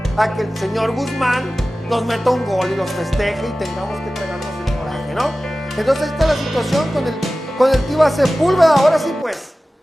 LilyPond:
<<
  \new Staff \with { instrumentName = "Felt piano" } { \time 3/4 \key a \minor \tempo 4 = 117 c''8 c''4 a'4 c''8 | c''8 b'4 c''4 d''8 | d''8 d''4 a'4 c''8 | c''8 b'4 c''4 d''8 |
c''8 c''4 a'4 c''8 | c''8 b'4 c''4 d''8 | }
  \new Staff \with { instrumentName = "Analog synth pad" } { \time 3/4 \key a \minor <c' f' a''>2.~ | <c' f' a''>2. | <f' d'' a''>2.~ | <f' d'' a''>2. |
<a c' e'>2.~ | <a c' e'>2. | }
  \new Staff \with { instrumentName = "Clean electric guitar" } { \time 3/4 \key a \minor a,8 f8 a8 c'8 f'8 c'8 | a,8 f8 a8 c'8 f'8 c'8 | d8 a8 a8 d'8 f'8 d'8 | d8 a8 a8 d'8 f'8 d'8 |
a,8 e8 e8 a8 e8 a8 | a,8 e8 e8 a8 e8 a8 | }
  \new Staff \with { instrumentName = "Picked electric bass" } { \clef bass \time 3/4 \key a \minor a,,2. | a,,2. | d,2. | d,2. |
a,,2 r4 | a,,2 r4 | }
  \new DrumStaff \with { instrumentName = "Drums" } \drummode { \time 3/4 <bd cymr>4 cymr4 cymr8 cymr8 | <bd cymr>4 cymr4 cymr8 cymr8 | <bd cymr>4 cymr4 cymr8 cymr8 | <bd cymr>4 cymr4 cymr8 cymr8 |
<cymc bd>4 <cymr sn>4 <cymr sn>4 | <bd cymr>4 <cymr sn>4 <cymr sn>4 | }
>>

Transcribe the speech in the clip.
a que el señor Guzmán nos meta un gol y los festeje y tengamos que tragarnos el coraje, ¿no? Entonces ahí está la situación con el, con el Tiva Sepúlveda. Ahora sí, pues,